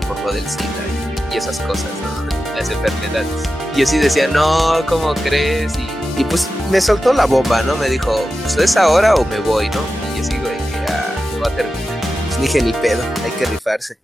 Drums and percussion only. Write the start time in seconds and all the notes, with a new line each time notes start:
0.02 kick, closed hi-hat
0.16 closed hi-hat
0.31 open hi-hat
0.46 closed hi-hat
0.59 snare, clap, closed hi-hat
0.74 closed hi-hat
0.89 open hi-hat
1.02 closed hi-hat
1.17 kick, closed hi-hat
1.31 closed hi-hat
1.46 open hi-hat
1.60 closed hi-hat
1.74 snare, clap, closed hi-hat
1.88 closed hi-hat
2.03 open hi-hat
2.16 closed hi-hat
2.31 kick, closed hi-hat
2.45 closed hi-hat
2.60 open hi-hat
2.74 closed hi-hat
2.88 snare, clap, closed hi-hat
3.03 closed hi-hat
3.17 open hi-hat
3.31 closed hi-hat
3.45 kick, closed hi-hat
3.60 closed hi-hat
3.74 open hi-hat
3.89 closed hi-hat
4.03 snare, clap, closed hi-hat
4.17 closed hi-hat
4.31 open hi-hat
4.45 closed hi-hat
4.60 kick, closed hi-hat
4.75 closed hi-hat
4.88 open hi-hat
5.02 closed hi-hat
5.16 snare, clap, closed hi-hat
5.30 closed hi-hat
5.44 open hi-hat
5.59 closed hi-hat
5.74 kick, closed hi-hat
5.89 closed hi-hat
6.02 open hi-hat
6.17 closed hi-hat
6.31 snare, clap, closed hi-hat
6.45 closed hi-hat
6.59 open hi-hat
6.73 closed hi-hat
6.88 kick, closed hi-hat
7.02 closed hi-hat
7.17 open hi-hat
7.31 closed hi-hat
7.45 snare, clap, closed hi-hat
7.59 closed hi-hat
7.74 open hi-hat
7.88 closed hi-hat
8.02 kick, closed hi-hat
8.17 closed hi-hat
8.31 open hi-hat
8.45 closed hi-hat
8.59 snare, clap, closed hi-hat
8.74 closed hi-hat
8.88 open hi-hat
9.03 closed hi-hat
9.16 kick, closed hi-hat
9.31 closed hi-hat
9.45 open hi-hat
9.60 closed hi-hat
9.73 snare, clap, closed hi-hat
9.87 closed hi-hat
10.02 open hi-hat
10.17 closed hi-hat
10.31 kick, closed hi-hat
10.45 closed hi-hat
10.59 open hi-hat
10.74 closed hi-hat
10.88 snare, clap, closed hi-hat
11.03 closed hi-hat
11.17 open hi-hat
11.32 closed hi-hat
11.45 kick, closed hi-hat
11.59 closed hi-hat
11.74 open hi-hat
11.88 closed hi-hat
12.03 snare, clap, closed hi-hat
12.16 closed hi-hat
12.31 open hi-hat
12.45 closed hi-hat
12.59 kick, closed hi-hat
12.73 closed hi-hat
12.89 open hi-hat
13.03 closed hi-hat
13.16 snare, clap, closed hi-hat
13.31 closed hi-hat
13.45 clap, open hi-hat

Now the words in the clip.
por lo del SIDA y, y esas cosas, ¿no? Las enfermedades. Y yo sí decía, no, ¿cómo crees? Y, y pues me soltó la bomba, ¿no? Me dijo, pues es ahora o me voy, ¿no? Y yo sigo de que, ah, me va a terminar. Pues dije, ni pedo, hay que rifarse.